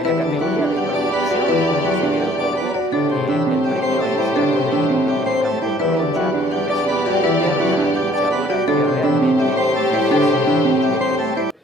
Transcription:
<<
  \new Staff \with { instrumentName = "Marimba" } { \time 4/4 \key a \dorian \tempo 4 = 167 b'8 r8 g''8 r8 fis''8 g''8 r8 d''8 | b'8 r8 g''8 r8 fis''8 g''8 r8 d''8 | a'8 r8 g''8 r8 e''8 g''8 r8 c''8 | a'8 r8 g''8 r8 e''8 g''8 r8 c''8 |
b'8 r8 g''8 r8 fis''8 g''8 r8 d''8 | b'8 r8 g''8 r8 fis''8 g''8 r8 d''8 | a'8 r8 g''8 r8 e''8 g''8 r8 c''8 | a'8 r8 g''8 r8 e''8 g''8 r8 c''8 | }
  \new Staff \with { instrumentName = "String section" } { \time 4/4 \key a \dorian <g' d''>1~ | <g' d''>2.~ <g' d''>8 r8 | <g' c''>1~ | <g' c''>2.~ <g' c''>8 r8 |
<g' d''>1~ | <g' d''>2.~ <g' d''>8 r8 | <g' c''>1~ | <g' c''>2.~ <g' c''>8 r8 | }
  \new Staff \with { instrumentName = "Alto flute" } { \time 4/4 \key a \dorian g'1~ | g'2.~ g'8 r8 | g'1~ | g'2.~ g'8 r8 |
g'1~ | g'2.~ g'8 r8 | g'1~ | g'2.~ g'8 r8 | }
  \new Staff \with { instrumentName = "Clean electric guitar" } { \time 4/4 \key a \dorian e'8 r8 e'8 d'8 r8 d''8 r8 fis'8 | e'8 r8 e'8 d'8 r8 d''8 r8 fis'8 | d'8 r8 d'8 c'8 r8 c''8 r8 e'8 | d'8 r8 d'8 c'8 r8 c''8 r8 e'8 |
e'8 r8 e'8 d'8 r8 d''8 r8 fis'8 | e'8 r8 e'8 d'8 r8 d''8 r8 fis'8 | d'8 r8 d'8 c'8 r8 c''8 r8 e'8 | d'8 r8 d'8 c'8 r8 c''8 r8 e'8 | }
  \new Staff \with { instrumentName = "Pipe organ" } { \clef bass \time 4/4 \key a \dorian e8 d8 fis8 r8 g8 d'8 b8 r8 | e8 d8 fis8 r8 g8 d'8 b8 r8 | d8 c8 e8 r8 g8 c'8 a8 g8 | d8 c8 e8 r8 g8 c'8 a8 g8 |
e8 d8 fis8 r8 g8 d'8 b8 g8 | e8 d8 fis8 r8 g8 d'8 b8 g8 | d8 c8 e8 r8 g8 c'8 a8 g8 | d8 c8 e8 r8 g8 c'8 a8 g8 | }
  \new Staff \with { instrumentName = "Bassoon" } { \clef bass \time 4/4 \key a \dorian e,1~ | e,1 | a,1~ | a,1 |
e,1~ | e,1 | a,1~ | a,1 | }
>>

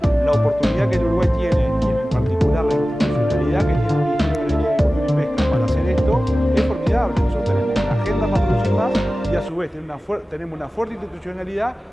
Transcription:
<<
  \new Staff \with { instrumentName = "Soft synth lead" } { \time 4/4 \key d \minor \tempo 4 = 101 d''4 c''8 c''2 a'8~ | a'4 d''4 f''4 e''4 | d''4 c''8 c''2 bes'8~ | bes'4 d''4 f''8 c''4 d''8 | }
  \new Staff \with { instrumentName = "String machine" } { \time 4/4 \key d \minor << { <a c'>1 | <d f' a'>1 | <bes c'>1 | <g f' bes' a''>1 | } \\ { r1 | d'1~ | d'1~ | d'1 | } >> }
  \new Staff \with { instrumentName = "Analog synth bass" } { \clef bass \time 4/4 \key d \minor a,,16 r16 a,16 r16 a,,16 r16 a,,16 a,,16 a,,16 r16 a,,16 a,,16 a,,16 r16 c,16 r16 | d,16 r16 d16 r16 d,16 r16 d,16 d,16 d,16 r16 d16 r16 d,16 r16 d,16 r16 | d,16 r16 d16 r16 d,16 r16 d,16 d,16 d,16 r16 d,16 d,16 d,16 r16 f,,16 r16 | g,,16 r16 g,16 r16 g,,16 r16 g,,16 g,,16 g,,16 r16 g,16 r16 g,,16 r16 g,,16 r16 | }
  \new DrumStaff \with { instrumentName = "Drums" } \drummode { \time 4/4 <hh bd>8 hh8 <hh sn>16 toml16 hh8 <hh bd>8 <hh bd>8 <hh tommh>8 <hh toml>16 tomfh16 | <hh bd>8 hh8 <hh sn>16 toml16 hh8 <hh bd>16 toml16 hh8 <hh sn>8 hh8 | <hh bd>8 hh8 <hh sn>16 toml16 hh8 <hh bd>16 toml16 hh8 <hh sn>8 <hh bd>8 | <hh bd>8 hh8 <hh sn>16 toml16 hh8 <hh bd>16 toml16 hh8 <hh sn>8 hh8 | }
>>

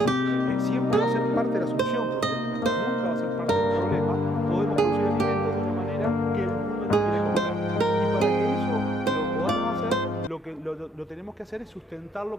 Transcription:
<<
  \new Staff \with { instrumentName = "Nylon-string guitar" } { \time 4/4 \key c \minor \tempo 4 = 70 g'4 bes'4 c''8 ees''8 c''4 | bes'4. aes'8 g'4. r8 | aes'8 c''8 bes'8 aes'4 c''8 d''8 c''8 | }
  \new Staff \with { instrumentName = "Grand piano" } { \time 4/4 \key c \minor c8 g8 bes8 ees'4. bes4 | g,8 d8 bes8 d'4. bes4 | aes,8 f8 aes8 c'4. f'4 | }
  \new Staff \with { instrumentName = "Analog synth pad" } { \clef bass \time 4/4 \key c \minor <c bes ees'>1 | <g, d>1 | <aes, f g''>1 | }
>>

